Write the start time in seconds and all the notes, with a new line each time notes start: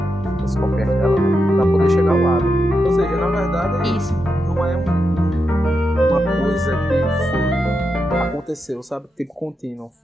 Already playing: G1 D3 D4 F4
0.24 B1 D3 D4 F4
0.39 C2
0.55 D#3 D#4 G4
0.72 C3 C4 C5
0.87 C3 C4 C5
1.01 G4
1.17 G2 D#3 D#4 F4 G4
1.33 D#3 D#4 G4
1.48 D#3 D#4 G4
1.62 F2
1.79 D#3 D#4 F4 G4
2.09 C3 C4 F4 C5
2.39 C2 D#3 D#4 F4
2.71 D#3 D#4 F4 G4
2.85 A#1
3.01 F3 F4 G#4
3.17 D3 D4 D5
3.33 D3 D4 D5
3.62 G1 D3 D4 F4
3.79 D3 D4 F4
3.95 D3 D4 F4
4.09 F1
4.26 D#3 D#4 F4
4.56 C3 C4 C5
4.86 F2 D#3 D#4 F4
5.16 F2 D#3 D#4 F4
5.32 D#2
5.48 G3 G4 A#4
5.63 D#3 D#4 A#4 D#5
5.95 D#3 D#4 C5 D#5
6.09 A#1
6.25 G3 G4 A#4 D5
6.40 G3 G4 A#4 D5
6.56 F1
6.72 D#3 D#4 D#5
6.90 C5
7.02 A3 A4 C5 D5
7.18 A3 A4 C5 D#5
7.33 C2 D#3 D#4 D#5
7.52 F5
7.64 A3 A4 C5
7.79 A#1
7.94 D3 D4 D5
8.10 A#1 A#3 F4 G4 G#4 A#4 C5 F5